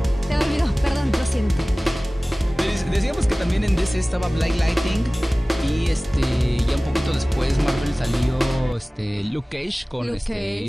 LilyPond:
<<
  \new Staff \with { instrumentName = "Ambient pad" } { \time 4/4 \key ges \lydian \tempo 4 = 165 << { <a' des''>1 | <aes' c''>1 | <bes' des''>1~ | <bes' des''>1 |
<a' des''>1 | <aes' c''>1 | } \\ { <fes' ges'>1 | <ees' f'>1 | <ees' ges'>1 | <f' aes'>1 |
<fes' ges'>1 | <ees' f'>1 | } >> }
  \new Staff \with { instrumentName = "Detuned saw bass" } { \clef bass \time 4/4 \key ges \lydian ges,,8. des,2.~ des,16 | f,,1 | ees,,8. bes,,2.~ bes,,16 | bes,,1 |
ges,,8. des,2.~ des,16 | f,,1 | }
  \new DrumStaff \with { instrumentName = "Drums" } \drummode { \time 4/4 <bd cymr>8 cymr16 bd16 <cymr sn>16 sn16 <bd cymr>8 <bd cymr>16 sn16 cymr8 <cymr sn>16 cymr16 cymr8 | <bd cymr>16 sn16 <bd cymr>16 sn16 <cymr sn>16 sn16 cymr8 hho16 sn16 <bd cymr>8 <cymr sn>16 sn16 cymr8 | <bd cymr>8 cymr16 bd16 <cymr sn>16 sn16 <bd cymr>8 <bd cymr>16 sn16 cymr8 r8 cymr8 | <bd cymr>16 sn16 <bd cymr>16 sn16 <cymr sn>16 sn16 cymr8 hho16 sn16 <bd cymr>8 <cymr sn>16 sn16 cymr8 |
<bd cymr>8 cymr16 bd16 <cymr sn>16 sn16 <bd cymr>8 <bd cymr>16 sn16 cymr8 <cymr sn>16 cymr16 cymr8 | <bd cymr>16 sn16 <bd cymr>16 sn16 <cymr sn>16 sn16 cymr8 hho16 sn16 <bd cymr>8 <cymr sn>16 sn8. | }
>>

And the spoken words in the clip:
Se me olvidó, perdón, lo siento. Te decíamos que también en DC estaba Black Lightning. Y este, ya un poquito después Marvel salió este Luke Cage con Luke este Cage.